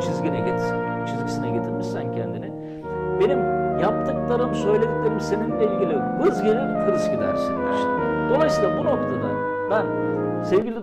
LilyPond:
<<
  \new Staff \with { instrumentName = "Cornet" } { \time 3/4 \key ees \minor \tempo 4 = 68 bes'2~ bes'8 r8 | bes'8 f''8 ees''8 des''8 ces''8 bes'8 | d''8 ges''8 f''8 ees''8 d''8 b'8 | bes'8 ees''8 des''8 ces''8 bes'8 aes'8 | }
  \new Staff \with { instrumentName = "French horn section" } { \time 3/4 \key ees \minor d'2~ d'8 r8 | ges'4 ees'2 | f'4 d'4 d'4 | ees'2. | }
  \new Staff \with { instrumentName = "Euphonium" } { \time 3/4 \key ees \minor bes2~ bes8 r8 | bes2. | b4 aes2 | bes4 ces'8 r8 aes4 | }
  \new Staff \with { instrumentName = "Trombone" } { \clef bass \time 3/4 \key ees \minor f4 d8 ges8 f8 ees8 | ges2 ees4 | f2. | ges4 aes8 r8 f4 | }
  \new Staff \with { instrumentName = "Tuba" } { \clef bass \time 3/4 \key ees \minor bes,,2~ bes,,8 r8 | ees,2. | d,2 f,4 | ees,4 aes,,8 r8 bes,,4 | }
>>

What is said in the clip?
çizgine getir, çizgisine getirmişsen kendini, benim yaptıklarım, söylediklerim seninle ilgili vız gelir tırıs gidersin işte. Evet. Dolayısıyla bu noktada ben sevgili